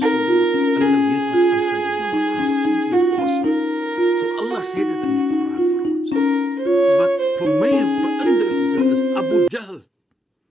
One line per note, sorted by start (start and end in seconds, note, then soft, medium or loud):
0.01 0.21 D#4 medium
0.01 0.83 A#4 medium
0.28 0.47 F4 medium
0.54 0.74 C#4 medium
0.81 1.19 C#4 medium
0.81 2.94 G#4 medium
1.33 1.72 F4 medium
2.13 2.32 D#4 medium
2.39 2.58 C#4 medium
2.65 2.85 D#4 medium
2.92 3.11 F4 medium
2.92 3.20 F#4 medium
3.18 3.37 C#4 medium
3.18 3.44 F4 medium
3.44 3.83 D#4 medium
3.44 4.52 A#4 medium
3.98 4.36 F4 medium
4.51 5.85 F#4 medium
4.77 4.97 D#4 medium
5.03 5.23 C#4 medium
5.31 5.50 D#4 medium
5.58 5.78 F4 medium
5.85 6.05 D#4 medium
6.12 6.51 C#4 medium
6.12 6.55 A#4 medium
6.59 6.68 C5 medium
6.65 7.05 F4 medium
6.65 7.19 C#5 medium
7.19 7.48 C5 medium
7.45 7.64 D#4 medium
7.45 7.74 C#5 medium
7.71 7.91 C#4 medium
7.71 8.27 G#4 medium
7.98 8.18 D#4 medium
8.24 8.44 F4 medium
8.24 8.82 A#4 medium
8.51 8.71 C#4 medium
8.78 9.17 C4 medium
8.78 9.48 C5 medium
9.31 9.48 F4 medium